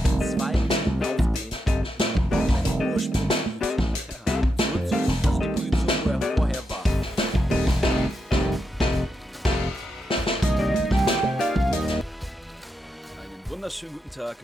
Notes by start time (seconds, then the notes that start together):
0.04 F1 D#3 G3 A3 C4, muted hollow-body jazz guitar stroke, kick, closed hi-hat, muted conga
0.20 C4 G4 A4 D#5
0.37 muted hollow-body jazz guitar stroke, closed hi-hat, muted conga, high conga
0.53 A1, muted hollow-body jazz guitar stroke, kick, snare
0.70 muted slap bass stroke, snare, closed hi-hat, muted conga
0.85 C2, muted hollow-body jazz guitar stroke, high conga
1.01 C4 G4 A4 D#5, closed hi-hat, muted conga
1.18 A1, muted hollow-body jazz guitar stroke, kick, low conga
1.34 muted hollow-body jazz guitar stroke, closed hi-hat, muted conga
1.51 muted slap bass stroke, snare, closed hi-hat
1.66 G1 C4 G4 A4 D#5, kick, closed hi-hat, muted conga
1.83 muted hollow-body jazz guitar stroke, snare
1.99 snare, closed hi-hat, muted conga, high conga
2.15 F1, muted hollow-body jazz guitar stroke, kick, low conga
2.31 D#1 D#3 G3 A3 C4 G4 A4 D#5, open hi-hat, muted conga, high conga
2.48 E1, muted hollow-body jazz guitar stroke, kick, snare
2.64 F1 D#3 G3 A3 C4, muted hollow-body jazz guitar stroke, closed hi-hat, muted conga
2.80 C4 G4 A4 D#5
2.96 muted hollow-body jazz guitar stroke, closed hi-hat, muted conga, high conga
3.12 G1, muted hollow-body jazz guitar stroke, snare, closed hi-hat
3.30 snare, closed hi-hat
3.45 muted hollow-body jazz guitar stroke, high conga
3.61 C4 G4 A4 D#5, muted slap bass stroke, closed hi-hat, muted conga
3.77 A1, muted hollow-body jazz guitar stroke, kick, snare, low conga
3.94 muted hollow-body jazz guitar stroke, closed hi-hat
4.09 muted hollow-body jazz guitar stroke, muted slap bass stroke, closed hi-hat
4.26 C2 C4 G4 A4 F5, snare, closed hi-hat, muted conga
4.42 muted hollow-body jazz guitar stroke, kick
4.58 snare, closed hi-hat, muted conga, high conga
4.75 F2, muted hollow-body jazz guitar stroke, low conga
4.91 D#3 G3 A3 C4 G4 A4 F5, open hi-hat, muted conga, high conga
5.08 E1, muted hollow-body jazz guitar stroke, snare
5.23 F1 D#3 G3 A3 C4, muted hollow-body jazz guitar stroke, kick, closed hi-hat, muted conga
5.40 C4 G4 A4 D#5
5.56 muted hollow-body jazz guitar stroke, closed hi-hat, muted conga, high conga
5.72 A1, muted hollow-body jazz guitar stroke, kick, snare
5.88 muted slap bass stroke, snare, closed hi-hat, muted conga
6.05 C2, muted hollow-body jazz guitar stroke, high conga
6.21 C4 G4 A4 D#5, closed hi-hat, muted conga
6.37 A1, muted hollow-body jazz guitar stroke, kick, low conga
6.53 muted hollow-body jazz guitar stroke, closed hi-hat
6.69 muted slap bass stroke, snare, closed hi-hat
6.85 G1 C4 G4 A4 D#5, kick, closed hi-hat
7.02 muted hollow-body jazz guitar stroke, snare
7.17 snare, closed hi-hat, high conga
7.34 F1, muted hollow-body jazz guitar stroke, kick, low conga
7.50 D#1 D#3 G3 A3 C4 G4 A4 D#5, open hi-hat, muted conga, high conga
7.67 E1, muted hollow-body jazz guitar stroke, kick, snare
7.83 F1 D#3 G3 A3 C4 G4 A4 D#5, kick, snare, crash
8.31 F1 D#3 G3 A3 C4 G4 A4 D#5, kick, snare
8.80 F1 C4 G4 A4 D#5, kick, snare
9.45 F1 C4 G4 A4 F5, kick, snare, crash
10.10 snare
10.27 snare
10.42 C2 D3 G3 A#3 D#5, muted hollow-body jazz guitar stroke, kick, closed hi-hat, low conga
10.49 D#3
10.59 A#3 D#4 G4 D5
10.74 muted hollow-body jazz guitar stroke, closed hi-hat, muted conga, high conga
10.91 C2 G5, muted hollow-body jazz guitar stroke, kick, snare, high conga
11.07 muted slap bass stroke, snare, closed hi-hat, tambourine, muted conga
11.23 C3, muted hollow-body jazz guitar stroke, high conga
11.39 A#3 D#4 G4 D5 F5, closed hi-hat, muted conga
11.56 C2, muted hollow-body jazz guitar stroke, kick, low conga
11.70 D#2 D#3 G3 A#3 D#4 D#5, muted hollow-body jazz guitar stroke, closed hi-hat, muted conga
11.88 snare, closed hi-hat